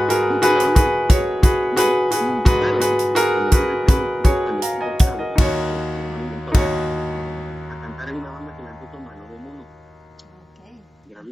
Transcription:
0.00 0.72 G#2 medium
0.00 0.09 F#4 medium
0.00 0.10 G#4 medium
0.00 0.43 B4 medium
0.09 0.36 F#4 medium
0.09 0.37 G#4 medium
0.09 0.37 A#4 medium
0.09 closed hi-hat medium
0.42 0.69 F#4 medium
0.42 0.70 G#4 medium
0.42 0.70 B4 loud
0.42 closed hi-hat medium
0.60 closed hi-hat soft
0.75 1.03 F#4 medium
0.75 1.03 G#4 medium
0.75 1.04 B4 medium
0.75 kick medium
0.75 closed hi-hat medium
1.09 1.37 F#4 medium
1.09 1.37 G#4 medium
1.09 1.37 C#5 medium
1.09 kick medium
1.09 closed hi-hat medium
1.43 1.71 F#4 medium
1.43 1.71 G#4 medium
1.43 1.71 B4 medium
1.43 kick medium
1.43 closed hi-hat medium
1.76 2.05 F#4 medium
1.76 2.05 G#4 medium
1.76 2.05 B4 medium
1.76 closed hi-hat medium
2.11 2.39 F#4 medium
2.11 2.39 G#4 medium
2.11 2.40 B4 medium
2.11 closed hi-hat medium
2.45 3.48 G#2 medium
2.45 2.74 F#4 medium
2.45 2.74 G#4 medium
2.45 2.75 B4 medium
2.45 kick medium
2.45 closed hi-hat medium
2.80 3.09 F#4 medium
2.80 3.10 G#4 medium
2.80 3.10 B4 medium
2.80 closed hi-hat medium
2.99 closed hi-hat soft
3.15 3.45 F#4 medium
3.15 3.45 G#4 medium
3.15 3.45 A#4 medium
3.15 closed hi-hat medium
3.52 3.81 F#4 medium
3.52 3.81 G#4 medium
3.52 3.82 B4 medium
3.52 kick medium
3.52 closed hi-hat medium
3.88 4.18 F#4 medium
3.88 4.18 G#4 medium
3.88 4.18 B4 medium
3.88 kick medium
3.88 closed hi-hat medium
4.24 4.55 F#4 medium
4.24 4.55 G#4 medium
4.24 4.55 C#5 medium
4.24 kick medium
4.24 closed hi-hat medium
4.62 4.80 F5 soft
4.62 4.80 A#5 soft
4.62 closed hi-hat medium
4.81 4.99 D#5 soft
4.81 4.99 G#5 medium
4.99 5.18 C#5 soft
4.99 5.18 F#5 soft
4.99 kick medium
4.99 closed hi-hat medium
5.19 5.56 A#4 soft
5.19 5.56 D#5 soft
5.36 5.60 D#2 medium
5.36 5.58 D#4 medium
5.36 5.60 F#4 medium
5.36 kick medium
5.36 ride medium
5.41 5.61 C#5 medium
6.52 9.95 D#2 medium
6.52 9.93 D#4 medium
6.52 9.95 F#4 medium
6.52 kick medium
6.52 ride medium
6.58 9.96 C#5 medium

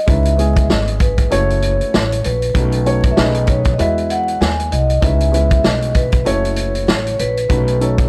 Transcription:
0.06 0.67 C#2 loud
0.06 0.34 G#3 medium
0.06 0.35 C#4 medium
0.06 0.35 D#4 medium
0.06 0.35 E4 medium
0.06 0.35 B4 medium
0.06 0.66 E5 medium
0.06 kick loud
0.06 closed hi-hat medium
0.25 closed hi-hat medium
0.37 1.30 G#3 medium
0.37 1.31 B3 medium
0.37 1.29 C#4 medium
0.37 1.30 E4 medium
0.37 1.31 G#4 medium
0.37 closed hi-hat medium
0.56 kick loud
0.56 closed hi-hat medium
0.70 1.29 G#1 medium
0.70 0.85 D#5 medium
0.70 snare loud
0.88 closed hi-hat soft
1.00 1.33 B4 medium
1.00 kick medium
1.00 closed hi-hat medium
1.18 kick medium
1.18 closed hi-hat medium
1.30 1.78 F#1 loud
1.30 2.41 A3 medium
1.30 2.41 C#4 medium
1.30 2.41 E4 medium
1.30 2.41 F#4 medium
1.30 2.42 C#5 medium
1.30 2.21 C#5 medium
1.30 closed hi-hat medium
1.50 closed hi-hat soft
1.62 closed hi-hat medium
1.81 muted upright bass stroke soft
1.81 closed hi-hat soft
1.94 2.23 A1 medium
1.94 snare loud
2.12 closed hi-hat medium
2.24 2.54 A#1 loud
2.24 3.14 B4 medium
2.24 closed hi-hat medium
2.42 closed hi-hat soft
2.54 3.14 B1 loud
2.54 2.82 A3 medium
2.54 2.82 C#4 medium
2.54 2.82 D#4 medium
2.54 2.83 F#4 medium
2.54 2.83 B4 medium
2.54 kick loud
2.54 closed hi-hat medium
2.72 closed hi-hat medium
2.85 3.14 A3 medium
2.85 3.15 C#4 medium
2.85 3.15 D#4 medium
2.85 3.17 F#4 medium
2.85 3.17 C#5 medium
2.85 closed hi-hat medium
3.04 kick loud
3.04 closed hi-hat medium
3.11 3.17 E5 medium
3.16 3.76 B1 loud
3.16 3.71 A3 medium
3.16 3.72 C#4 medium
3.16 3.72 D#4 medium
3.16 3.72 G#4 medium
3.16 3.72 B4 medium
3.16 3.46 D#5 medium
3.16 snare loud
3.34 closed hi-hat medium
3.47 3.74 C#5 medium
3.47 kick medium
3.47 closed hi-hat medium
3.65 kick medium
3.65 closed hi-hat soft
3.73 3.79 D#5 medium
3.78 4.38 E2 medium
3.78 4.88 G#3 medium
3.78 4.89 B3 medium
3.78 4.89 E4 medium
3.78 4.89 F#4 medium
3.78 4.89 B4 medium
3.78 4.11 E5 medium
3.78 closed hi-hat medium
3.98 closed hi-hat soft
4.10 4.39 F#5 medium
4.10 closed hi-hat medium
4.28 closed hi-hat soft
4.41 4.70 D#2 medium
4.41 4.73 G#5 loud
4.41 snare loud
4.60 closed hi-hat medium
4.72 5.01 C2 medium
4.72 5.04 D#5 loud
4.72 closed hi-hat medium
4.90 closed hi-hat medium
5.01 5.61 C#2 loud
5.01 5.29 G#3 medium
5.01 5.30 C#4 medium
5.01 5.30 D#4 medium
5.01 5.30 E4 medium
5.01 5.31 B4 medium
5.01 5.33 E5 medium
5.01 kick loud
5.01 closed hi-hat medium
5.20 closed hi-hat medium
5.32 6.25 G#3 medium
5.32 6.26 B3 medium
5.32 6.24 C#4 medium
5.32 6.25 E4 medium
5.32 6.26 B4 medium
5.32 5.66 E5 loud
5.32 closed hi-hat medium
5.51 kick loud
5.51 closed hi-hat medium
5.64 6.23 B1 medium
5.64 5.96 D#5 medium
5.64 snare loud
5.82 closed hi-hat soft
5.94 6.24 B4 medium
5.94 kick medium
5.94 closed hi-hat medium
6.12 kick medium
6.12 closed hi-hat soft
6.25 6.85 F#1 medium
6.25 7.35 A3 medium
6.25 7.36 C#4 medium
6.25 7.36 E4 medium
6.25 7.36 F#4 medium
6.25 7.12 C#5 medium
6.25 7.36 C#5 medium
6.25 closed hi-hat medium
6.45 closed hi-hat soft
6.56 closed hi-hat medium
6.75 closed hi-hat soft
6.88 7.18 A1 medium
6.88 snare loud
7.07 closed hi-hat medium
7.14 7.19 C#5 medium
7.19 7.49 A#1 medium
7.19 7.83 B4 medium
7.19 closed hi-hat medium
7.37 closed hi-hat medium
7.48 8.09 B1 loud
7.48 7.77 A3 medium
7.48 7.77 C#4 medium
7.48 7.77 D#4 medium
7.48 7.77 F#4 medium
7.48 7.77 B4 medium
7.48 kick loud
7.48 closed hi-hat medium
7.68 closed hi-hat medium
7.80 8.09 A3 medium
7.80 8.09 C#4 medium
7.80 8.09 D#4 medium
7.80 8.09 F#4 medium
7.80 8.09 A4 medium
7.80 8.09 C#5 medium
7.80 closed hi-hat medium
7.98 kick loud
7.98 closed hi-hat medium

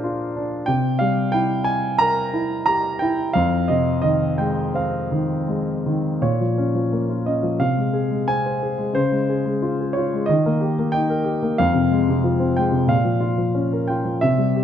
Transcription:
0.00 0.64 A#2 medium
0.00 0.69 F3 soft
0.00 0.36 D4 soft
0.00 0.04 F4 soft
0.00 0.66 F4 soft
0.00 0.64 G#4 medium
0.00 0.30 A#4 medium
0.00 0.69 C5 medium
0.00 0.69 D5 medium
0.36 0.67 D4 medium
0.66 3.31 C3 medium
0.66 1.00 G5 medium
0.99 2.30 G3 soft
0.99 1.34 F5 medium
1.32 2.32 E4 medium
1.32 1.64 G5 medium
1.64 2.00 G#5 medium
1.98 3.31 A#4 medium
1.98 2.64 A#5 medium
2.34 3.01 E4 soft
2.66 3.33 G4 soft
2.66 3.01 A#5 medium
2.99 3.34 E4 medium
2.99 3.35 G5 medium
3.33 6.17 F2 medium
3.33 3.69 F5 medium
3.68 5.07 C3 soft
3.68 4.00 D#5 medium
4.02 5.10 D#3 medium
4.02 4.38 D#5 medium
4.38 5.46 G#3 soft
4.38 4.75 G5 medium
4.74 6.16 C4 medium
4.74 5.82 F5 medium
5.12 5.85 D#3 soft
5.48 6.18 G#3 soft
5.86 6.20 D#3 soft
6.21 7.56 A#2 medium
6.21 7.29 C#5 medium
6.41 6.74 F3 soft
6.58 7.25 C#4 soft
6.75 7.41 F3 soft
6.92 7.58 A#3 soft
7.09 7.59 F4 soft
7.26 7.59 C#4 soft
7.26 7.61 D#5 medium
7.43 7.59 F3 soft
7.59 8.91 C3 medium
7.59 8.30 F5 medium
7.77 8.09 G#3 soft
7.93 8.61 G#4 soft
8.11 8.77 G#3 soft
8.28 8.93 C4 soft
8.28 8.75 G#5 medium
8.46 8.93 C5 soft
8.63 8.95 G#4 soft
8.78 8.94 G#3 soft
8.94 10.23 C#3 medium
8.94 9.98 C5 medium
9.12 9.44 G#3 soft
9.29 9.79 G#4 soft
9.46 10.12 G#3 soft
9.62 9.95 F4 medium
9.80 10.27 G#4 soft
9.93 10.28 F4 medium
9.93 10.28 C#5 medium
10.13 10.28 G#3 soft
10.26 11.56 D#3 medium
10.26 10.95 D#5 medium
10.46 10.77 A#3 soft
10.61 11.23 G4 medium
10.79 11.41 A#3 soft
10.92 11.58 D#4 soft
10.92 11.39 G5 medium
11.10 11.58 A#4 soft
11.25 11.58 G4 medium
11.42 11.59 A#3 soft
11.58 12.87 F2 medium
11.58 12.61 F5 medium
11.74 12.08 C3 soft
11.91 12.56 G#3 medium
12.09 12.70 C3 soft
12.24 12.89 F3 medium
12.40 12.89 C4 medium
12.57 12.90 G#3 soft
12.57 12.91 G5 medium
12.72 12.89 C3 soft
12.87 14.16 A#2 medium
12.87 13.91 F5 medium
13.04 13.37 F3 soft
13.20 13.88 F4 soft
13.38 14.03 F3 soft
13.55 14.19 C#4 soft
13.73 14.21 A#4 soft
13.88 14.22 F4 soft
13.88 14.22 G5 medium
14.04 14.21 F3 soft
14.21 14.64 C3 medium
14.21 14.64 E5 medium
14.38 14.64 G3 soft
14.56 14.64 G4 soft

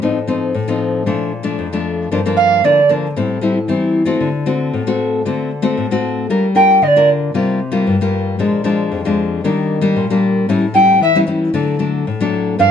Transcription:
0.02 0.52 A2 medium
0.02 0.18 F3 medium
0.02 0.18 C4 medium
0.02 0.18 D#4 medium
0.27 0.53 F3 medium
0.27 0.53 C4 medium
0.27 0.53 D#4 medium
0.54 1.04 A2 medium
0.68 1.03 F3 medium
0.68 1.03 C4 medium
0.68 1.03 D#4 medium
1.06 1.56 A#2 medium
1.06 1.31 F3 medium
1.06 1.31 A3 medium
1.06 1.32 D4 medium
1.43 1.67 F3 medium
1.43 1.67 A3 medium
1.43 1.67 D4 medium
1.59 2.09 F2 medium
1.73 2.08 F3 medium
1.73 2.08 A3 medium
1.73 2.08 D4 medium
2.11 2.61 G2 medium
2.11 2.19 F3 medium
2.11 2.20 A#3 medium
2.11 2.20 D4 medium
2.26 2.60 F3 medium
2.26 2.61 A#3 medium
2.26 2.61 D4 medium
2.36 2.66 F5 loud
2.64 3.14 D3 medium
2.64 2.79 F3 medium
2.64 2.79 A#3 medium
2.64 2.80 D4 medium
2.64 2.90 D5 medium
2.89 3.07 F3 medium
2.89 3.07 A#3 medium
2.89 3.07 D4 medium
3.16 3.66 A2 medium
3.16 3.38 G3 medium
3.16 3.39 C4 medium
3.16 3.39 E4 medium
3.41 3.57 G3 medium
3.41 3.58 C4 medium
3.41 3.58 E4 medium
3.68 4.18 E3 medium
3.68 4.04 G3 medium
3.68 4.04 C4 medium
3.68 4.04 E4 medium
4.05 4.29 A3 medium
4.05 4.29 C4 medium
4.05 4.29 F#4 medium
4.21 4.70 D3 medium
4.46 4.82 A3 medium
4.46 4.82 C4 medium
4.46 4.82 F#4 medium
4.73 5.23 A2 medium
4.87 5.22 A3 medium
4.87 5.22 C4 medium
4.87 5.22 F#4 medium
5.25 5.75 D3 medium
5.25 5.50 A3 medium
5.25 5.50 C4 medium
5.25 5.51 F#4 medium
5.62 5.85 A3 medium
5.62 5.86 C4 medium
5.62 5.86 F#4 medium
5.77 6.27 A2 medium
5.91 6.26 A3 medium
5.91 6.26 C4 medium
5.91 6.27 F#4 medium
6.30 6.80 G3 medium
6.30 6.45 D4 medium
6.30 6.46 F4 medium
6.30 6.46 A#4 medium
6.55 6.80 D4 medium
6.55 6.80 F4 medium
6.55 6.81 A#4 medium
6.55 6.84 G5 loud
6.82 7.32 D3 medium
6.82 6.88 D#5 medium
6.87 7.09 D5 medium
6.96 7.31 D4 medium
6.96 7.31 F4 medium
6.96 7.31 A#4 medium
7.34 7.84 C3 medium
7.34 7.59 G3 medium
7.34 7.59 A#3 medium
7.34 7.60 F4 medium
7.72 7.95 G3 medium
7.72 7.95 A#3 medium
7.72 7.95 F4 medium
7.87 8.37 G2 medium
8.01 8.36 G3 medium
8.01 8.36 A#3 medium
8.01 8.36 F4 medium
8.39 8.89 A#2 medium
8.39 8.61 F3 medium
8.39 8.61 G#3 medium
8.39 8.62 D4 medium
8.64 9.00 F3 medium
8.64 9.00 G#3 medium
8.64 9.01 D4 medium
8.92 9.42 F2 medium
9.05 9.40 F3 medium
9.05 9.41 G#3 medium
9.05 9.41 D4 medium
9.44 9.94 D#3 medium
9.44 9.80 G3 soft
9.44 9.80 A#3 medium
9.44 9.80 D4 medium
9.81 10.05 G3 medium
9.81 10.05 A#3 medium
9.81 10.05 D4 medium
9.96 10.46 A#2 medium
10.10 10.45 G3 medium
10.10 10.46 A#3 medium
10.10 10.46 D4 medium
10.49 10.99 A2 medium
10.49 10.65 G3 medium
10.49 10.65 C#4 medium
10.49 10.65 E4 medium
10.74 10.99 G3 medium
10.74 11.00 C#4 medium
10.74 11.00 E4 medium
10.74 10.99 G5 medium
11.01 11.51 E3 medium
11.01 11.18 E5 medium
11.15 11.24 G3 medium
11.15 11.24 C#4 medium
11.15 11.25 E4 medium
11.27 11.52 G3 medium
11.27 11.52 C#4 medium
11.27 11.52 E4 medium
11.54 12.04 D3 medium
11.54 11.76 F#3 medium
11.54 11.76 A3 medium
11.54 11.77 D4 medium
11.79 12.05 F#3 medium
11.79 12.05 A3 medium
11.79 12.05 D4 medium
12.07 12.57 A2 medium
12.20 12.56 F#3 medium
12.20 12.56 A3 medium
12.20 12.56 D4 medium
12.59 12.71 G2 medium
12.59 12.71 F3 medium
12.59 12.71 A#3 medium
12.59 12.71 D4 medium
12.59 12.71 F5 medium

